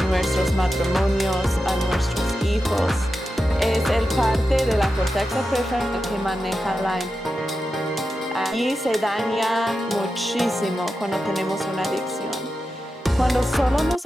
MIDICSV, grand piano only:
0, 0, Header, 1, 2, 480
1, 0, Start_track
1, 0, Tempo, 483871
1, 1431, Time_signature, 4, 2, 24, 8
1, 13841, End_track
2, 0, Start_track
2, 0, Title_t, "Grand piano"
2, 0, Program_c, 0, 0
2, 0, Note_on_c, 0, 51, 86
2, 0, Note_on_c, 0, 61, 77
2, 0, Note_on_c, 0, 63, 79
2, 0, Note_on_c, 0, 67, 77
2, 0, Note_on_c, 0, 70, 78
2, 0, Note_on_c, 0, 73, 93
2, 203, Note_off_c, 0, 51, 0
2, 203, Note_off_c, 0, 61, 0
2, 203, Note_off_c, 0, 63, 0
2, 203, Note_off_c, 0, 67, 0
2, 203, Note_off_c, 0, 70, 0
2, 203, Note_off_c, 0, 73, 0
2, 229, Note_on_c, 0, 48, 80
2, 229, Note_on_c, 0, 60, 73
2, 229, Note_on_c, 0, 63, 70
2, 229, Note_on_c, 0, 67, 73
2, 229, Note_on_c, 0, 70, 72
2, 229, Note_on_c, 0, 72, 87
2, 1403, Note_off_c, 0, 48, 0
2, 1403, Note_off_c, 0, 60, 0
2, 1403, Note_off_c, 0, 63, 0
2, 1403, Note_off_c, 0, 67, 0
2, 1403, Note_off_c, 0, 70, 0
2, 1403, Note_off_c, 0, 72, 0
2, 1429, Note_on_c, 0, 46, 86
2, 1429, Note_on_c, 0, 61, 82
2, 1430, Note_on_c, 0, 58, 83
2, 1430, Note_on_c, 0, 65, 80
2, 1430, Note_on_c, 0, 68, 81
2, 1430, Note_on_c, 0, 70, 99
2, 1537, Note_off_c, 0, 46, 0
2, 1537, Note_off_c, 0, 58, 0
2, 1537, Note_off_c, 0, 61, 0
2, 1537, Note_off_c, 0, 65, 0
2, 1537, Note_off_c, 0, 68, 0
2, 1537, Note_off_c, 0, 70, 0
2, 1555, Note_on_c, 0, 46, 71
2, 1555, Note_on_c, 0, 58, 65
2, 1555, Note_on_c, 0, 61, 68
2, 1555, Note_on_c, 0, 65, 66
2, 1555, Note_on_c, 0, 68, 67
2, 1555, Note_on_c, 0, 72, 82
2, 1883, Note_off_c, 0, 46, 0
2, 1883, Note_off_c, 0, 58, 0
2, 1883, Note_off_c, 0, 61, 0
2, 1883, Note_off_c, 0, 65, 0
2, 1883, Note_off_c, 0, 68, 0
2, 1883, Note_off_c, 0, 72, 0
2, 1910, Note_on_c, 0, 46, 95
2, 1910, Note_on_c, 0, 68, 88
2, 1910, Note_on_c, 0, 70, 105
2, 1911, Note_on_c, 0, 58, 89
2, 1911, Note_on_c, 0, 61, 87
2, 1911, Note_on_c, 0, 65, 89
2, 2069, Note_off_c, 0, 46, 0
2, 2069, Note_off_c, 0, 61, 0
2, 2069, Note_off_c, 0, 65, 0
2, 2069, Note_off_c, 0, 68, 0
2, 2069, Note_off_c, 0, 70, 0
2, 2070, Note_off_c, 0, 58, 0
2, 2150, Note_on_c, 0, 58, 86
2, 2150, Note_on_c, 0, 61, 75
2, 2150, Note_on_c, 0, 65, 77
2, 2150, Note_on_c, 0, 68, 80
2, 2150, Note_on_c, 0, 70, 90
2, 2309, Note_off_c, 0, 58, 0
2, 2309, Note_off_c, 0, 61, 0
2, 2309, Note_off_c, 0, 65, 0
2, 2309, Note_off_c, 0, 68, 0
2, 2309, Note_off_c, 0, 70, 0
2, 2629, Note_on_c, 0, 53, 94
2, 2629, Note_on_c, 0, 60, 90
2, 2629, Note_on_c, 0, 65, 88
2, 2629, Note_on_c, 0, 68, 88
2, 2629, Note_on_c, 0, 72, 109
2, 2630, Note_on_c, 0, 63, 87
2, 2725, Note_off_c, 0, 53, 0
2, 2725, Note_off_c, 0, 65, 0
2, 2726, Note_off_c, 0, 60, 0
2, 2726, Note_off_c, 0, 63, 0
2, 2726, Note_off_c, 0, 68, 0
2, 2726, Note_off_c, 0, 72, 0
2, 2754, Note_on_c, 0, 68, 68
2, 2755, Note_on_c, 0, 53, 78
2, 2755, Note_on_c, 0, 60, 70
2, 2755, Note_on_c, 0, 63, 69
2, 2755, Note_on_c, 0, 65, 69
2, 2755, Note_on_c, 0, 70, 84
2, 2906, Note_off_c, 0, 53, 0
2, 2906, Note_off_c, 0, 60, 0
2, 2906, Note_off_c, 0, 63, 0
2, 2906, Note_off_c, 0, 68, 0
2, 2907, Note_off_c, 0, 65, 0
2, 2907, Note_off_c, 0, 70, 0
2, 3350, Note_on_c, 0, 51, 86
2, 3350, Note_on_c, 0, 61, 78
2, 3350, Note_on_c, 0, 63, 78
2, 3350, Note_on_c, 0, 67, 77
2, 3350, Note_on_c, 0, 70, 80
2, 3350, Note_on_c, 0, 75, 91
2, 3457, Note_off_c, 0, 51, 0
2, 3457, Note_off_c, 0, 61, 0
2, 3457, Note_off_c, 0, 63, 0
2, 3457, Note_off_c, 0, 67, 0
2, 3457, Note_off_c, 0, 70, 0
2, 3457, Note_off_c, 0, 75, 0
2, 3475, Note_on_c, 0, 51, 88
2, 3475, Note_on_c, 0, 61, 80
2, 3475, Note_on_c, 0, 67, 80
2, 3475, Note_on_c, 0, 75, 98
2, 3476, Note_on_c, 0, 63, 81
2, 3476, Note_on_c, 0, 70, 82
2, 3803, Note_off_c, 0, 51, 0
2, 3803, Note_off_c, 0, 61, 0
2, 3803, Note_off_c, 0, 63, 0
2, 3803, Note_off_c, 0, 67, 0
2, 3803, Note_off_c, 0, 70, 0
2, 3803, Note_off_c, 0, 75, 0
2, 3829, Note_on_c, 0, 51, 84
2, 3829, Note_on_c, 0, 61, 80
2, 3829, Note_on_c, 0, 67, 78
2, 3829, Note_on_c, 0, 73, 96
2, 3830, Note_on_c, 0, 63, 79
2, 3830, Note_on_c, 0, 70, 79
2, 4042, Note_off_c, 0, 51, 0
2, 4043, Note_off_c, 0, 61, 0
2, 4043, Note_off_c, 0, 63, 0
2, 4043, Note_off_c, 0, 67, 0
2, 4043, Note_off_c, 0, 70, 0
2, 4043, Note_off_c, 0, 73, 0
2, 4069, Note_on_c, 0, 63, 72
2, 4069, Note_on_c, 0, 70, 72
2, 4070, Note_on_c, 0, 48, 81
2, 4070, Note_on_c, 0, 60, 74
2, 4070, Note_on_c, 0, 67, 73
2, 4070, Note_on_c, 0, 72, 89
2, 5243, Note_off_c, 0, 48, 0
2, 5243, Note_off_c, 0, 60, 0
2, 5243, Note_off_c, 0, 63, 0
2, 5243, Note_off_c, 0, 67, 0
2, 5243, Note_off_c, 0, 70, 0
2, 5243, Note_off_c, 0, 72, 0
2, 5269, Note_on_c, 0, 58, 79
2, 5269, Note_on_c, 0, 68, 71
2, 5269, Note_on_c, 0, 70, 71
2, 5269, Note_on_c, 0, 80, 84
2, 5270, Note_on_c, 0, 73, 71
2, 5270, Note_on_c, 0, 77, 71
2, 5377, Note_off_c, 0, 58, 0
2, 5377, Note_off_c, 0, 68, 0
2, 5377, Note_off_c, 0, 70, 0
2, 5377, Note_off_c, 0, 73, 0
2, 5377, Note_off_c, 0, 77, 0
2, 5377, Note_off_c, 0, 80, 0
2, 5396, Note_on_c, 0, 58, 62
2, 5396, Note_on_c, 0, 68, 59
2, 5396, Note_on_c, 0, 70, 57
2, 5396, Note_on_c, 0, 73, 58
2, 5396, Note_on_c, 0, 77, 56
2, 5396, Note_on_c, 0, 82, 70
2, 5723, Note_off_c, 0, 58, 0
2, 5723, Note_off_c, 0, 68, 0
2, 5723, Note_off_c, 0, 70, 0
2, 5723, Note_off_c, 0, 73, 0
2, 5723, Note_off_c, 0, 77, 0
2, 5723, Note_off_c, 0, 82, 0
2, 5748, Note_on_c, 0, 58, 86
2, 5748, Note_on_c, 0, 68, 78
2, 5748, Note_on_c, 0, 70, 81
2, 5748, Note_on_c, 0, 77, 78
2, 5748, Note_on_c, 0, 80, 94
2, 5749, Note_on_c, 0, 73, 79
2, 5908, Note_off_c, 0, 58, 0
2, 5908, Note_off_c, 0, 68, 0
2, 5908, Note_off_c, 0, 70, 0
2, 5908, Note_off_c, 0, 77, 0
2, 5908, Note_off_c, 0, 80, 0
2, 5909, Note_off_c, 0, 73, 0
2, 5989, Note_on_c, 0, 53, 76
2, 5989, Note_on_c, 0, 68, 68
2, 5989, Note_on_c, 0, 70, 69
2, 5989, Note_on_c, 0, 73, 68
2, 5989, Note_on_c, 0, 77, 70
2, 5989, Note_on_c, 0, 80, 81
2, 6148, Note_off_c, 0, 53, 0
2, 6148, Note_off_c, 0, 68, 0
2, 6148, Note_off_c, 0, 80, 0
2, 6149, Note_off_c, 0, 70, 0
2, 6149, Note_off_c, 0, 73, 0
2, 6149, Note_off_c, 0, 77, 0
2, 6469, Note_on_c, 0, 53, 86
2, 6469, Note_on_c, 0, 68, 79
2, 6469, Note_on_c, 0, 72, 76
2, 6469, Note_on_c, 0, 77, 77
2, 6469, Note_on_c, 0, 80, 96
2, 6470, Note_on_c, 0, 75, 78
2, 6565, Note_off_c, 0, 72, 0
2, 6566, Note_off_c, 0, 53, 0
2, 6566, Note_off_c, 0, 68, 0
2, 6566, Note_off_c, 0, 75, 0
2, 6566, Note_off_c, 0, 77, 0
2, 6566, Note_off_c, 0, 80, 0
2, 6595, Note_on_c, 0, 53, 67
2, 6595, Note_on_c, 0, 68, 62
2, 6595, Note_on_c, 0, 72, 61
2, 6595, Note_on_c, 0, 75, 62
2, 6595, Note_on_c, 0, 77, 62
2, 6595, Note_on_c, 0, 79, 74
2, 6746, Note_off_c, 0, 68, 0
2, 6746, Note_off_c, 0, 77, 0
2, 6746, Note_off_c, 0, 79, 0
2, 6747, Note_off_c, 0, 53, 0
2, 6747, Note_off_c, 0, 72, 0
2, 6747, Note_off_c, 0, 75, 0
2, 7190, Note_on_c, 0, 51, 74
2, 7190, Note_on_c, 0, 82, 82
2, 7191, Note_on_c, 0, 67, 71
2, 7191, Note_on_c, 0, 70, 68
2, 7191, Note_on_c, 0, 73, 69
2, 7191, Note_on_c, 0, 75, 71
2, 7297, Note_off_c, 0, 51, 0
2, 7297, Note_off_c, 0, 73, 0
2, 7297, Note_off_c, 0, 75, 0
2, 7297, Note_off_c, 0, 82, 0
2, 7298, Note_off_c, 0, 67, 0
2, 7298, Note_off_c, 0, 70, 0
2, 7316, Note_on_c, 0, 51, 77
2, 7316, Note_on_c, 0, 67, 71
2, 7316, Note_on_c, 0, 70, 74
2, 7316, Note_on_c, 0, 73, 72
2, 7316, Note_on_c, 0, 82, 86
2, 7317, Note_on_c, 0, 75, 72
2, 7643, Note_off_c, 0, 51, 0
2, 7643, Note_off_c, 0, 67, 0
2, 7643, Note_off_c, 0, 70, 0
2, 7643, Note_off_c, 0, 73, 0
2, 7644, Note_off_c, 0, 75, 0
2, 7644, Note_off_c, 0, 82, 0
2, 7670, Note_on_c, 0, 51, 77
2, 7670, Note_on_c, 0, 67, 72
2, 7670, Note_on_c, 0, 70, 70
2, 7670, Note_on_c, 0, 73, 69
2, 7670, Note_on_c, 0, 75, 71
2, 7670, Note_on_c, 0, 79, 86
2, 7883, Note_off_c, 0, 51, 0
2, 7883, Note_off_c, 0, 67, 0
2, 7883, Note_off_c, 0, 70, 0
2, 7883, Note_off_c, 0, 73, 0
2, 7883, Note_off_c, 0, 75, 0
2, 7883, Note_off_c, 0, 79, 0
2, 7911, Note_on_c, 0, 70, 67
2, 7912, Note_on_c, 0, 60, 73
2, 7912, Note_on_c, 0, 67, 68
2, 7912, Note_on_c, 0, 72, 67
2, 7912, Note_on_c, 0, 75, 66
2, 7912, Note_on_c, 0, 79, 79
2, 9084, Note_off_c, 0, 60, 0
2, 9084, Note_off_c, 0, 67, 0
2, 9084, Note_off_c, 0, 70, 0
2, 9084, Note_off_c, 0, 72, 0
2, 9084, Note_off_c, 0, 75, 0
2, 9084, Note_off_c, 0, 79, 0
2, 9109, Note_on_c, 0, 58, 81
2, 9109, Note_on_c, 0, 68, 76
2, 9109, Note_on_c, 0, 77, 76
2, 9109, Note_on_c, 0, 80, 88
2, 9110, Note_on_c, 0, 70, 74
2, 9110, Note_on_c, 0, 73, 76
2, 9217, Note_off_c, 0, 58, 0
2, 9217, Note_off_c, 0, 68, 0
2, 9217, Note_off_c, 0, 70, 0
2, 9217, Note_off_c, 0, 73, 0
2, 9217, Note_off_c, 0, 77, 0
2, 9217, Note_off_c, 0, 80, 0
2, 9235, Note_on_c, 0, 68, 60
2, 9235, Note_on_c, 0, 70, 60
2, 9235, Note_on_c, 0, 73, 60
2, 9236, Note_on_c, 0, 58, 67
2, 9236, Note_on_c, 0, 77, 62
2, 9236, Note_on_c, 0, 82, 72
2, 9563, Note_off_c, 0, 58, 0
2, 9563, Note_off_c, 0, 68, 0
2, 9563, Note_off_c, 0, 70, 0
2, 9563, Note_off_c, 0, 73, 0
2, 9563, Note_off_c, 0, 77, 0
2, 9563, Note_off_c, 0, 82, 0
2, 9590, Note_on_c, 0, 58, 89
2, 9590, Note_on_c, 0, 68, 82
2, 9590, Note_on_c, 0, 70, 82
2, 9590, Note_on_c, 0, 73, 82
2, 9590, Note_on_c, 0, 77, 82
2, 9590, Note_on_c, 0, 80, 100
2, 9749, Note_off_c, 0, 58, 0
2, 9749, Note_off_c, 0, 68, 0
2, 9749, Note_off_c, 0, 70, 0
2, 9749, Note_off_c, 0, 73, 0
2, 9749, Note_off_c, 0, 77, 0
2, 9749, Note_off_c, 0, 80, 0
2, 9828, Note_on_c, 0, 77, 71
2, 9828, Note_on_c, 0, 80, 86
2, 9829, Note_on_c, 0, 53, 78
2, 9829, Note_on_c, 0, 68, 73
2, 9829, Note_on_c, 0, 70, 70
2, 9829, Note_on_c, 0, 73, 73
2, 9988, Note_off_c, 0, 68, 0
2, 9988, Note_off_c, 0, 70, 0
2, 9988, Note_off_c, 0, 77, 0
2, 9988, Note_off_c, 0, 80, 0
2, 9989, Note_off_c, 0, 53, 0
2, 9989, Note_off_c, 0, 73, 0
2, 10308, Note_on_c, 0, 68, 81
2, 10308, Note_on_c, 0, 72, 81
2, 10308, Note_on_c, 0, 77, 83
2, 10308, Note_on_c, 0, 80, 99
2, 10309, Note_on_c, 0, 53, 92
2, 10309, Note_on_c, 0, 75, 81
2, 10405, Note_off_c, 0, 53, 0
2, 10405, Note_off_c, 0, 68, 0
2, 10405, Note_off_c, 0, 72, 0
2, 10405, Note_off_c, 0, 75, 0
2, 10405, Note_off_c, 0, 77, 0
2, 10405, Note_off_c, 0, 80, 0
2, 10435, Note_on_c, 0, 53, 70
2, 10435, Note_on_c, 0, 72, 65
2, 10435, Note_on_c, 0, 75, 65
2, 10435, Note_on_c, 0, 77, 66
2, 10435, Note_on_c, 0, 79, 77
2, 10436, Note_on_c, 0, 68, 64
2, 10586, Note_off_c, 0, 75, 0
2, 10586, Note_off_c, 0, 79, 0
2, 10587, Note_off_c, 0, 53, 0
2, 10587, Note_off_c, 0, 68, 0
2, 10587, Note_off_c, 0, 72, 0
2, 10587, Note_off_c, 0, 77, 0
2, 11029, Note_on_c, 0, 51, 78
2, 11029, Note_on_c, 0, 67, 73
2, 11029, Note_on_c, 0, 73, 72
2, 11029, Note_on_c, 0, 75, 71
2, 11029, Note_on_c, 0, 82, 86
2, 11030, Note_on_c, 0, 70, 70
2, 11137, Note_off_c, 0, 51, 0
2, 11137, Note_off_c, 0, 67, 0
2, 11137, Note_off_c, 0, 70, 0
2, 11137, Note_off_c, 0, 73, 0
2, 11137, Note_off_c, 0, 75, 0
2, 11137, Note_off_c, 0, 82, 0
2, 11154, Note_on_c, 0, 51, 81
2, 11154, Note_on_c, 0, 67, 73
2, 11154, Note_on_c, 0, 70, 72
2, 11154, Note_on_c, 0, 73, 72
2, 11154, Note_on_c, 0, 82, 90
2, 11155, Note_on_c, 0, 75, 73
2, 11482, Note_off_c, 0, 51, 0
2, 11482, Note_off_c, 0, 67, 0
2, 11482, Note_off_c, 0, 70, 0
2, 11482, Note_off_c, 0, 73, 0
2, 11482, Note_off_c, 0, 82, 0
2, 11483, Note_off_c, 0, 75, 0
2, 11508, Note_on_c, 0, 67, 73
2, 11508, Note_on_c, 0, 70, 73
2, 11508, Note_on_c, 0, 73, 74
2, 11508, Note_on_c, 0, 75, 74
2, 11508, Note_on_c, 0, 79, 87
2, 11509, Note_on_c, 0, 51, 81
2, 11722, Note_off_c, 0, 51, 0
2, 11722, Note_off_c, 0, 67, 0
2, 11722, Note_off_c, 0, 70, 0
2, 11722, Note_off_c, 0, 73, 0
2, 11722, Note_off_c, 0, 75, 0
2, 11722, Note_off_c, 0, 79, 0
2, 11749, Note_on_c, 0, 67, 67
2, 11749, Note_on_c, 0, 70, 69
2, 11749, Note_on_c, 0, 72, 69
2, 11749, Note_on_c, 0, 75, 71
2, 11749, Note_on_c, 0, 79, 82
2, 11750, Note_on_c, 0, 60, 76
2, 12470, Note_off_c, 0, 60, 0
2, 12470, Note_off_c, 0, 67, 0
2, 12470, Note_off_c, 0, 70, 0
2, 12470, Note_off_c, 0, 72, 0
2, 12470, Note_off_c, 0, 75, 0
2, 12470, Note_off_c, 0, 79, 0
2, 12950, Note_on_c, 0, 46, 90
2, 12950, Note_on_c, 0, 58, 84
2, 12950, Note_on_c, 0, 61, 83
2, 12950, Note_on_c, 0, 65, 83
2, 12950, Note_on_c, 0, 68, 84
2, 12950, Note_on_c, 0, 70, 99
2, 13057, Note_off_c, 0, 46, 0
2, 13057, Note_off_c, 0, 58, 0
2, 13057, Note_off_c, 0, 61, 0
2, 13057, Note_off_c, 0, 65, 0
2, 13057, Note_off_c, 0, 68, 0
2, 13057, Note_off_c, 0, 70, 0
2, 13075, Note_on_c, 0, 46, 74
2, 13075, Note_on_c, 0, 58, 66
2, 13075, Note_on_c, 0, 61, 66
2, 13075, Note_on_c, 0, 65, 68
2, 13075, Note_on_c, 0, 68, 68
2, 13076, Note_on_c, 0, 72, 81
2, 13403, Note_off_c, 0, 46, 0
2, 13403, Note_off_c, 0, 58, 0
2, 13403, Note_off_c, 0, 61, 0
2, 13403, Note_off_c, 0, 65, 0
2, 13403, Note_off_c, 0, 68, 0
2, 13403, Note_off_c, 0, 72, 0
2, 13429, Note_on_c, 0, 61, 88
2, 13429, Note_on_c, 0, 70, 107
2, 13430, Note_on_c, 0, 46, 97
2, 13430, Note_on_c, 0, 58, 90
2, 13430, Note_on_c, 0, 65, 90
2, 13430, Note_on_c, 0, 68, 91
2, 13589, Note_off_c, 0, 46, 0
2, 13589, Note_off_c, 0, 58, 0
2, 13589, Note_off_c, 0, 61, 0
2, 13589, Note_off_c, 0, 65, 0
2, 13589, Note_off_c, 0, 68, 0
2, 13589, Note_off_c, 0, 70, 0
2, 13669, Note_on_c, 0, 65, 79
2, 13670, Note_on_c, 0, 58, 88
2, 13670, Note_on_c, 0, 61, 79
2, 13670, Note_on_c, 0, 68, 77
2, 13670, Note_on_c, 0, 70, 95
2, 13829, Note_off_c, 0, 58, 0
2, 13829, Note_off_c, 0, 61, 0
2, 13829, Note_off_c, 0, 65, 0
2, 13829, Note_off_c, 0, 68, 0
2, 13829, Note_off_c, 0, 70, 0
2, 13841, End_track
0, 0, End_of_file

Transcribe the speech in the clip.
nuestros matrimonios, a nuestros hijos, es el parte de la corteza prefrontal que maneja la em-, Ahí se daña muchísimo cuando tenemos una adicción. Cuando solo nos